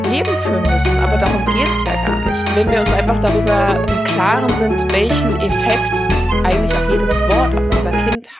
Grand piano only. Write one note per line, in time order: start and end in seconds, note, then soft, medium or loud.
0.05 0.38 F#3 medium
0.05 0.38 F#4 medium
0.05 0.38 F#5 medium
0.45 0.78 A3 medium
0.45 0.78 A4 medium
0.45 0.78 C#5 medium
0.85 1.02 F#3 medium
0.85 1.02 F#4 medium
0.85 1.02 F#5 medium
1.06 1.39 A3 medium
1.06 1.39 A4 medium
1.06 1.39 C#5 medium
1.46 1.79 G#3 medium
1.46 1.79 G#4 medium
1.46 1.80 A#4 medium
1.86 2.03 F3 medium
1.86 2.03 F4 medium
1.86 2.03 F5 medium
2.06 2.23 G#3 medium
2.06 2.23 G#4 medium
2.06 2.23 A#4 medium
2.26 2.59 G#3 medium
2.26 2.59 G#4 medium
2.26 2.60 A#4 medium
2.66 3.00 G#3 medium
2.66 3.00 G#4 medium
2.66 3.00 A#4 medium
3.07 3.24 G#3 medium
3.07 3.24 G#4 medium
3.07 3.24 A4 medium
3.28 3.61 E3 medium
3.28 3.61 E4 medium
3.28 3.61 E5 medium
3.68 4.01 A3 medium
3.68 4.01 G#4 medium
3.68 4.02 A4 medium
4.10 4.26 E3 medium
4.10 4.26 E4 medium
4.10 4.26 E5 medium
4.29 4.62 A3 medium
4.29 4.62 G#4 medium
4.29 4.63 A4 medium
4.70 5.03 F#3 medium
4.70 5.03 F#4 medium
4.70 5.03 A4 medium
5.10 5.26 D3 medium
5.10 5.26 D4 medium
5.10 5.27 D5 medium
5.32 5.47 F#3 medium
5.32 5.48 F#4 medium
5.32 5.48 A4 medium
5.51 5.84 F#3 medium
5.51 5.84 F#4 medium
5.51 5.84 A4 medium
5.92 6.24 F#3 medium
5.92 6.24 F#4 medium
5.92 6.25 A4 medium
6.32 6.48 G#3 medium
6.32 6.48 G#4 medium
6.32 6.48 B4 medium
6.51 6.84 E3 medium
6.51 6.84 E4 medium
6.51 6.85 E5 medium
6.91 7.24 G#3 medium
6.91 7.24 G#4 medium
6.91 7.24 B4 medium
7.31 7.48 E3 medium
7.31 7.48 E4 medium
7.31 7.48 E5 medium
7.52 7.85 G#3 medium
7.52 7.85 G#4 medium
7.52 7.86 B4 medium
7.92 8.15 G#3 medium
7.92 8.15 G#4 medium
7.92 8.15 A#4 medium